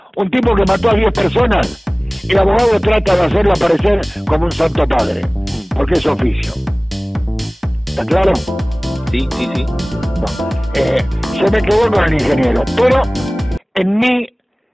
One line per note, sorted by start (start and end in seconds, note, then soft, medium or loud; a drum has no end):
0.43 0.73 D2 medium
0.43 kick loud
0.67 open hi-hat medium
0.79 0.87 F2 medium
0.91 kick loud
1.15 1.45 C2 medium
1.15 open hi-hat medium
1.39 kick loud
1.51 1.63 A1 medium
1.63 1.71 D2 medium
1.63 open hi-hat medium
1.87 kick loud
1.99 2.15 C2 medium
2.11 open hi-hat medium
2.23 2.31 A1 medium
2.35 2.65 D2 medium
2.35 kick loud
2.59 open hi-hat medium
2.72 2.79 F2 medium
2.83 kick loud
3.07 3.37 C2 medium
3.07 open hi-hat loud
3.31 kick loud
3.44 3.55 A1 medium
3.55 3.64 D2 medium
3.55 open hi-hat loud
3.79 kick loud
3.92 4.07 G1 medium
4.03 open hi-hat loud
4.16 4.23 G2 medium
4.27 4.57 G1 medium
4.27 kick loud
4.51 open hi-hat loud
4.64 4.71 B1 medium
4.75 kick loud
4.99 5.29 F2 medium
4.99 open hi-hat loud
5.23 kick loud
5.35 5.49 G2 medium
5.47 5.56 G1 medium
5.47 open hi-hat loud
5.71 kick loud
5.84 6.00 F1 medium
5.95 open hi-hat loud
6.08 6.15 G2 medium
6.19 6.49 A1 medium
6.19 kick loud
6.43 open hi-hat medium
6.55 6.63 C2 medium
6.67 kick loud
6.91 7.21 G2 medium
6.91 open hi-hat loud
7.15 kick loud
7.27 7.41 A2 medium
7.39 7.47 A1 medium
7.39 open hi-hat loud
7.63 kick loud
7.87 7.96 D2 medium
7.87 open hi-hat loud
8.00 8.07 A2 medium
8.11 8.41 D2 medium
8.11 8.27 F3 medium
8.11 8.27 A3 medium
8.11 8.27 C4 medium
8.11 11.68 D4 medium
8.11 8.27 E4 medium
8.11 10.01 C5 medium
8.11 11.68 F6 medium
8.11 kick loud
8.11 closed hi-hat medium
8.23 closed hi-hat soft
8.35 open hi-hat loud
8.47 8.55 F2 medium
8.47 8.57 F3 medium
8.47 8.57 A3 medium
8.47 8.57 C4 medium
8.47 8.57 E4 medium
8.47 closed hi-hat soft
8.59 kick loud
8.59 closed hi-hat medium
8.71 closed hi-hat soft
8.83 9.13 C2 medium
8.83 8.93 F3 medium
8.83 8.93 A3 medium
8.83 8.93 C4 medium
8.83 8.93 E4 medium
8.83 open hi-hat loud
8.96 closed hi-hat soft
9.07 kick loud
9.07 closed hi-hat medium
9.19 9.31 A1 medium
9.19 closed hi-hat soft
9.31 9.39 D2 medium
9.31 9.64 F3 medium
9.31 9.64 A3 medium
9.31 9.65 C4 medium
9.31 9.65 E4 medium
9.31 open hi-hat loud
9.44 closed hi-hat soft
9.55 kick loud
9.55 closed hi-hat medium
9.67 9.83 C2 medium
9.67 9.77 F3 medium
9.67 9.77 A3 medium
9.67 9.77 C4 medium
9.67 9.77 F4 medium
9.67 closed hi-hat soft
9.79 open hi-hat loud
9.79 tambourine medium
9.79 high conga medium
9.79 low conga medium
9.91 9.99 A1 medium
9.91 closed hi-hat soft
9.91 tambourine soft
9.91 high conga medium
10.03 10.33 D2 medium
10.03 10.19 F3 medium
10.03 10.19 A3 medium
10.03 10.19 C4 medium
10.03 10.19 E4 medium
10.03 13.57 B4 medium
10.03 kick loud
10.03 closed hi-hat medium
10.03 tambourine soft
10.15 closed hi-hat soft
10.15 tambourine soft
10.15 low conga medium
10.27 open hi-hat medium
10.27 tambourine medium
10.39 10.47 F2 medium
10.39 10.48 F3 medium
10.39 10.49 A3 medium
10.39 10.49 C4 medium
10.39 10.49 E4 loud
10.39 closed hi-hat soft
10.51 kick loud
10.51 closed hi-hat medium
10.51 tambourine medium
10.64 closed hi-hat soft
10.64 tambourine soft
10.75 11.05 C2 medium
10.75 10.85 F3 medium
10.75 10.85 A3 medium
10.75 10.85 C4 medium
10.75 10.85 E4 medium
10.75 open hi-hat medium
10.87 closed hi-hat soft
10.87 tambourine soft
10.99 kick loud
10.99 closed hi-hat medium
11.11 11.23 A1 medium
11.11 closed hi-hat soft
11.23 11.31 D2 medium
11.23 11.57 F3 medium
11.23 11.57 A3 medium
11.23 11.57 C4 medium
11.23 11.57 E4 medium
11.23 open hi-hat loud
11.35 closed hi-hat soft
11.47 kick loud
11.47 closed hi-hat medium
11.59 11.75 G1 medium
11.59 11.69 F3 medium
11.59 11.69 A3 medium
11.59 11.69 C4 medium
11.59 11.69 F4 medium
11.59 closed hi-hat soft
11.71 13.57 F4 medium
11.71 13.57 G5 medium
11.71 open hi-hat loud
11.71 tambourine medium
11.71 high conga medium
11.83 11.91 G2 medium
11.83 closed hi-hat soft
11.83 tambourine soft
11.83 high conga medium
11.95 12.25 G1 medium
11.95 12.11 F3 medium
11.95 12.11 A3 medium
11.95 12.11 B3 medium
11.95 12.11 D4 medium
11.95 kick loud
11.95 closed hi-hat medium
12.08 closed hi-hat soft
12.08 tambourine soft
12.19 open hi-hat medium
12.19 tambourine medium
12.31 12.39 B1 medium
12.31 12.41 F3 medium
12.31 12.41 A3 medium
12.31 12.41 B3 medium
12.31 12.41 D4 loud
12.31 closed hi-hat soft
12.43 kick loud
12.43 closed hi-hat medium
12.56 closed hi-hat soft
12.67 12.97 F2 medium
12.67 12.77 F3 medium
12.67 12.77 A3 medium
12.67 12.77 B3 medium
12.67 12.77 D4 medium
12.67 open hi-hat medium
12.67 tambourine medium
12.79 closed hi-hat soft
12.79 tambourine soft
12.91 kick loud
12.91 closed hi-hat medium
13.03 13.17 G2 loud
13.03 closed hi-hat soft
13.14 13.23 G1 medium
13.14 13.48 F3 medium
13.14 13.49 A3 medium
13.14 13.49 B3 medium
13.14 13.49 D4 medium
13.14 open hi-hat medium
13.14 tambourine medium
13.28 closed hi-hat soft
13.39 kick loud
13.39 closed hi-hat medium
13.51 13.57 F1 medium
13.51 13.57 F3 medium
13.51 13.57 A3 medium
13.51 13.57 B3 medium
13.51 13.57 E4 medium
13.51 closed hi-hat soft
13.51 tambourine soft